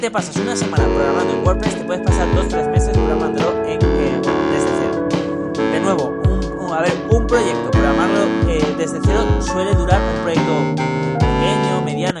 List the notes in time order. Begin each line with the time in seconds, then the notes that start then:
Already playing: A3 E4 B4 C#5 F#5
0.18 snare
0.33 G2, snare, open hi-hat
0.59 snare, closed hi-hat
0.76 F#2 F#3 A3 C#4 E4 G#4 A4 G#5, kick, closed hi-hat
1.20 closed hi-hat
1.45 kick, closed hi-hat
1.63 snare, clap, closed hi-hat
1.93 E2
2.07 E2, kick, closed hi-hat
2.33 kick
2.50 A4 F#5, closed hi-hat
2.76 F#2, kick
2.94 F#2 A3 E4 G#4, kick, closed hi-hat
3.20 closed hi-hat
3.38 A4 E5, snare, clap, closed hi-hat
3.81 D2 D3 F#3 C#4 E4 F#4 C#5, kick, closed hi-hat
4.07 closed hi-hat
4.24 D2 E4 C#5, closed hi-hat
4.67 closed hi-hat
4.93 closed hi-hat
4.97 D4 B4
5.11 snare, clap, closed hi-hat
5.41 A2
5.55 A2 C#4 A4, closed hi-hat
5.99 closed hi-hat
6.25 kick
6.42 closed hi-hat
6.68 closed hi-hat
6.86 snare, clap, closed hi-hat
7.11 kick
7.29 A#2, closed hi-hat
7.55 closed hi-hat
7.69 A4 C5
7.73 A2 F#3 B3 C#4 E4 C#5, kick, closed hi-hat
8.16 closed hi-hat
8.42 kick, closed hi-hat
8.59 snare, clap, closed hi-hat
8.89 G#2
9.03 G#2, kick, closed hi-hat
9.29 kick
9.47 C#5 A5, closed hi-hat
9.73 A2, kick
9.90 A2, kick, closed hi-hat
10.16 closed hi-hat
10.34 C3 D#3 A#3 D4, snare, clap, closed hi-hat
10.77 C3 A#4 G5, closed hi-hat
11.03 closed hi-hat
11.15 F5
11.20 B2 D3 A3 B3 C#4 A4 F#5, kick, closed hi-hat
11.63 closed hi-hat
11.89 closed hi-hat
12.07 closed hi-hat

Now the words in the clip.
te pasas una semana programando en WordPress, te puedes pasar 2-3 meses programándolo en, eh, bueno, desde cero. De nuevo, a ver, un proyecto, programarlo desde cero suele durar un proyecto pequeño, mediano